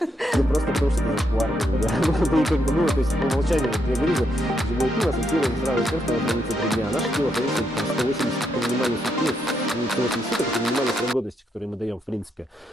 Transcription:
0.33 ambient pad C3 D#3 A#3 D5, tine electric piano D#3 G3 A#3 D4, supersaw synth G3 C4 D#4 A#4 D5, synth pluck D4 D5, kick, clap, closed hi-hat, riser
0.55 closed hi-hat
0.66 tine electric piano D#3 G3 A#3 D4, supersaw synth G3 C4 D#4 A#4 C5
0.76 synth pluck D4 D5, kick, clap, closed hi-hat
0.97 supersaw synth G3 C4 D#4 A#4 D5, closed hi-hat
1.08 tine electric piano D#3 G3 A#3 D4, synth pluck D4 D5
1.19 kick, clap, closed hi-hat
1.39 tine electric piano D#3 G3 A#3 D4, supersaw synth G3 C4 D#4 A#4 D5, synth pluck D4 D5, closed hi-hat
1.61 kick, clap, closed hi-hat
1.72 tine electric piano D#3 G3 A#3 D4, supersaw synth G3 C4 D#4 A#4 D#5, synth pluck C4 C5
1.83 closed hi-hat
1.89 closed hi-hat
2.03 tine electric piano D#3 G3 A#3 D4, supersaw synth G3 C4 D#4 A#4 D5, kick, clap, closed hi-hat
2.25 closed hi-hat
2.36 tine electric piano D#3 G3 A#3 D4, supersaw synth G3 C4 D#4 A#4 C5, synth pluck C4 C5
2.46 kick, clap, closed hi-hat
2.68 supersaw synth G3 C4 D#4 A#4 D5, synth pluck C4 C5, closed hi-hat
2.78 tine electric piano D#3 G3 A#3 D4
2.89 synth pluck D4 D5, kick, clap, closed hi-hat
3.09 tine electric piano D#3 G3 A#3 D4, supersaw synth G3 C4 D#4 A#4 D5, closed hi-hat
3.22 cross-stick
3.31 kick, clap, closed hi-hat
3.42 tine electric piano D#3 G3 A#3 D4, supersaw synth G3 C4 D#4 A#4 D#5
3.53 closed hi-hat
3.58 closed hi-hat
3.64 cross-stick
3.73 ambient pad G#2 C4 G4, tine electric piano D#3 G3 A#3 C4, supersaw synth G#3 C4 G4 A#4 D#5, synth pluck G4 G5, kick, clap, closed hi-hat
3.95 closed hi-hat
4.06 tine electric piano D#3 G3 A#3 C4, supersaw synth G#3 C4 G4 A#4 C5
4.16 synth pluck G4 G5, kick, clap, closed hi-hat
4.38 supersaw synth G#3 C4 G4 A#4 D#5, closed hi-hat
4.49 tine electric piano D#3 G3 A#3 C4, synth pluck G4 G5
4.59 kick, clap, closed hi-hat
4.79 tine electric piano D#3 G3 A#3 C4, supersaw synth G#3 C4 G4 A#4 D#5, synth pluck G4 G5, closed hi-hat
5.01 kick, clap, closed hi-hat
5.13 tine electric piano D#3 G3 A#3 C4, supersaw synth G#3 C4 G4 A#4 F5, synth pluck F4 F5
5.23 closed hi-hat
5.29 closed hi-hat
5.43 tine electric piano D#3 G3 A#3 C4, supersaw synth G#3 C4 G4 A#4 D#5, kick, clap, closed hi-hat
5.66 closed hi-hat
5.76 tine electric piano D#3 G3 A#3 C4, supersaw synth G#3 C4 G4 A#4 C5, synth pluck F4 F5
5.87 kick, clap, closed hi-hat
6.08 supersaw synth G#3 C4 G4 A#4 D#5, synth pluck D#4 D#5, closed hi-hat
6.19 tine electric piano D#3 G3 A#3 C4
6.29 synth pluck C4 C5, kick, clap, closed hi-hat
6.51 supersaw synth G#3 C4 G4 A#4 D#5, closed hi-hat
6.62 cross-stick
6.71 tine electric piano D#3 G3 A#3 C4, kick, clap, closed hi-hat
6.83 supersaw synth G#3 C4 G4 A#4 F5
6.92 tine electric piano D#3 G3 A#3 C4, closed hi-hat
6.99 closed hi-hat
7.05 cross-stick
7.14 ambient pad C3 D#3 D5, tine electric piano D#3 G3 A#3 D4, supersaw synth G3 C4 D#4 A#4 D5, synth pluck D4 D5, kick, clap, closed hi-hat
7.36 clap, closed hi-hat
7.46 tine electric piano D#3 G3 A#3 D4, supersaw synth G3 C4 D#4 A#4 C5
7.57 synth pluck D4 D5, kick, clap, closed hi-hat
7.78 supersaw synth G3 C4 D#4 A#4 D5, clap, closed hi-hat
7.89 tine electric piano D#3 G3 A#3 D4, synth pluck D4 D5
7.99 kick, clap, closed hi-hat
8.20 tine electric piano D#3 G3 A#3 D4, supersaw synth G3 C4 D#4 A#4 D5, synth pluck D4 D5, clap, closed hi-hat
8.42 kick, clap, closed hi-hat
8.53 tine electric piano D#3 G3 A#3 D4, supersaw synth G3 C4 D#4 A#4 D#5, synth pluck C4 C5
8.63 clap, closed hi-hat
8.69 closed hi-hat
8.83 tine electric piano D#3 G3 A#3 D4, supersaw synth G3 C4 D#4 A#4 D5, kick, clap, closed hi-hat
9.06 clap, closed hi-hat
9.17 tine electric piano D#3 G3 A#3 D4, supersaw synth G3 C4 D#4 A#4 C5, synth pluck C4 C5
9.27 kick, clap, closed hi-hat
9.48 supersaw synth G3 C4 D#4 A#4 D5, synth pluck C4 C5, clap, closed hi-hat
9.59 tine electric piano D#3 G3 A#3 D4
9.70 synth pluck D4 D5, kick, clap, closed hi-hat
9.90 tine electric piano D#3 G3 A#3 D4, supersaw synth G3 C4 D#4 A#4 D5, clap, closed hi-hat
10.12 kick, clap, closed hi-hat
10.23 tine electric piano D#3 G3 A#3 D4, supersaw synth G3 D4 F4 A#4 F5
10.33 ambient pad G2 G3 F4, clap, closed hi-hat
10.39 closed hi-hat
10.54 tine electric piano F3 G3 A#3 D4, supersaw synth G3 D4 F4 A#4 D5, synth pluck F4 F5, kick, clap, closed hi-hat
10.66 clap
10.76 clap, closed hi-hat
10.87 tine electric piano F3 G3 A#3 D4, supersaw synth G3 D4 F4 A#4 C5, clap
10.97 synth pluck F4 F5, kick, clap, closed hi-hat
11.09 clap

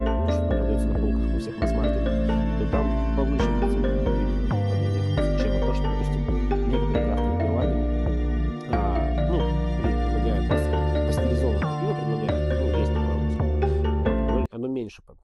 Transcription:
Already playing: 808-style bass A1, ambient pad C3 A3 E4, harp A3 A4 C5 E5
0.06 kalimba A4 A5
0.17 808-style bass E2
0.28 kalimba D4 D5
0.51 808-style bass A1, kalimba C4 C5
0.95 808-style bass A1
1.62 808-style bass A1, ambient pad D4, kalimba E4 E5
1.84 kalimba D4 D5
2.06 kalimba C4 C5
2.29 kalimba A4 A5
2.72 808-style bass A1, harp A3 A4 C5 E5
3.39 808-style bass G1, ambient pad D3 A#3 G4, harp G3 A#3 G4 D5, kalimba A#4 A#5
3.62 kalimba G4 G5
3.84 kalimba C4 C5
4.06 808-style bass G1, kalimba A#4 A#5
4.51 808-style bass G2
5.17 808-style bass G1, kalimba D4 D5, ambient pad A4
5.39 kalimba C4 C5
5.62 kalimba A#4 A#5
5.84 kalimba A4 A5
6.28 808-style bass G1
6.51 kalimba G4 G5
6.73 kalimba A#4 A#5
6.93 808-style bass A#1, harp A#3 A#4 D5 F5, kalimba D4 D5, ambient pad F4
7.17 kalimba A#4 A#5
7.29 808-style bass F2
7.40 kalimba E4 E5
7.61 808-style bass A#1, kalimba D4 D5
8.06 808-style bass A#1
8.73 808-style bass A#1, kalimba F4 F5
8.95 kalimba E4 E5
9.18 kalimba D4 D5
9.40 kalimba A#4 A#5
9.84 808-style bass A#1, harp A#3 A#4 D5 F5
10.49 808-style bass D2, harp D3 D4 F4 A4, ambient pad A3, kalimba D4 D5
10.73 kalimba A4 A5
10.95 kalimba D4 D5
11.17 808-style bass D2, kalimba C4 C5
11.62 808-style bass D3
12.29 808-style bass D2, kalimba D4 D5
12.51 kalimba C4 C5
12.74 kalimba A#4 A#5
12.95 kalimba A4 A5
13.40 808-style bass D2
13.62 kalimba G4 G5
13.84 kalimba A4 A5
14.05 808-style bass A1, ambient pad C3 A3 E4, harp A3 A4 C5 E5, kalimba C4 C5
14.28 kalimba A4 A5
14.40 808-style bass E2

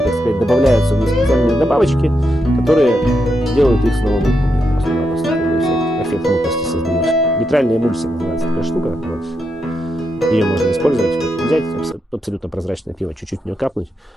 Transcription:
0.04 steel-string acoustic guitar E2 B4, upright bass E2
0.41 steel-string acoustic guitar G#4
0.48 steel-string acoustic guitar D5
0.63 upright bass G#1, steel-string acoustic guitar E2 B4
1.01 steel-string acoustic guitar E4
1.06 steel-string acoustic guitar D5
1.23 upright bass B1, steel-string acoustic guitar E2
1.29 steel-string acoustic guitar B4
1.49 steel-string acoustic guitar G#4
1.82 upright bass C#2, steel-string acoustic guitar E2
2.22 steel-string acoustic guitar E4
2.41 upright bass B1, steel-string acoustic guitar B2
2.67 steel-string acoustic guitar D5
2.77 muted upright bass stroke
2.83 steel-string acoustic guitar D#4 B4
3.02 upright bass A1, steel-string acoustic guitar B2
3.07 steel-string acoustic guitar D5
3.26 steel-string acoustic guitar B4
3.41 steel-string acoustic guitar D#4
3.46 steel-string acoustic guitar A4
3.61 upright bass G#1, steel-string acoustic guitar B2 G4
3.86 steel-string acoustic guitar A4
4.06 steel-string acoustic guitar G4
4.21 upright bass F#1, steel-string acoustic guitar B2 A4
4.61 steel-string acoustic guitar D#4
4.83 steel-string acoustic guitar E2 E3 E4 G#4
5.24 steel-string acoustic guitar E4
5.44 steel-string acoustic guitar E2
5.63 steel-string acoustic guitar F#4
5.81 steel-string acoustic guitar E4
6.04 steel-string acoustic guitar E2 G#4
6.24 steel-string acoustic guitar B4
6.44 steel-string acoustic guitar C#5
6.65 steel-string acoustic guitar E2
6.85 steel-string acoustic guitar E5
7.02 steel-string acoustic guitar E4 E5
7.23 steel-string acoustic guitar E2
7.61 steel-string acoustic guitar G#4
7.82 steel-string acoustic guitar E2
8.20 steel-string acoustic guitar E4
8.41 steel-string acoustic guitar E2 G#4
9.03 steel-string acoustic guitar E2
9.39 steel-string acoustic guitar E4
9.62 steel-string acoustic guitar E2
9.98 steel-string acoustic guitar G#4
10.21 steel-string acoustic guitar E2 B4
10.41 steel-string acoustic guitar G#4
10.58 steel-string acoustic guitar E4 B4
10.80 steel-string acoustic guitar E2 G#4
10.98 steel-string acoustic guitar B4
11.20 steel-string acoustic guitar G#4
11.39 steel-string acoustic guitar E2 G#4
11.78 steel-string acoustic guitar E4

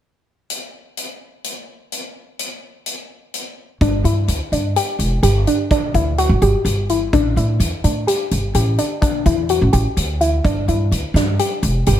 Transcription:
0.50 closed hi-hat
0.97 closed hi-hat
1.44 closed hi-hat
1.92 closed hi-hat
2.39 closed hi-hat
2.86 closed hi-hat
3.34 closed hi-hat
3.81 upright bass G1, synth arpeggio sound D4, kick, closed hi-hat
4.04 upright bass G2, synth arpeggio sound E4, closed hi-hat
4.28 upright bass D2, closed hi-hat
4.52 upright bass G2, synth arpeggio sound D4, closed hi-hat
4.76 synth arpeggio sound G4, closed hi-hat
4.99 upright bass E1, closed hi-hat
5.23 upright bass G1, synth arpeggio sound G4, closed hi-hat
5.47 synth arpeggio sound D4, closed hi-hat
5.71 synth arpeggio sound D4, kick, closed hi-hat
5.94 upright bass D2, synth arpeggio sound E4, kick, closed hi-hat
6.18 synth arpeggio sound F#4, closed hi-hat
6.29 upright bass G1
6.42 upright bass G1, synth arpeggio sound G4, closed hi-hat
6.65 upright bass G1, closed hi-hat
6.89 synth arpeggio sound E4, closed hi-hat
7.13 upright bass A1, synth arpeggio sound D4, kick, closed hi-hat
7.36 upright bass A2, synth arpeggio sound E4, closed hi-hat
7.60 upright bass E2, closed hi-hat
7.84 upright bass A2, synth arpeggio sound D4, closed hi-hat
8.07 synth arpeggio sound G4, closed hi-hat
8.31 upright bass G1, closed hi-hat
8.54 upright bass A1, synth arpeggio sound G4, closed hi-hat
8.78 synth arpeggio sound D4, closed hi-hat
9.02 synth arpeggio sound D4, kick, closed hi-hat
9.26 upright bass E2, synth arpeggio sound E4, kick, closed hi-hat
9.49 synth arpeggio sound F#4, closed hi-hat
9.61 upright bass A1
9.73 upright bass A1, synth arpeggio sound G4, closed hi-hat
9.97 upright bass D2, closed hi-hat
10.21 synth arpeggio sound E4, closed hi-hat
10.45 upright bass G1, synth arpeggio sound D4, kick, closed hi-hat
10.68 upright bass G2, synth arpeggio sound E4, closed hi-hat
10.91 upright bass D2, closed hi-hat
11.14 upright bass G2, synth arpeggio sound D4, snare, closed hi-hat
11.39 synth arpeggio sound G4, closed hi-hat
11.63 upright bass E1, closed hi-hat
11.86 upright bass G1, synth arpeggio sound G4, closed hi-hat

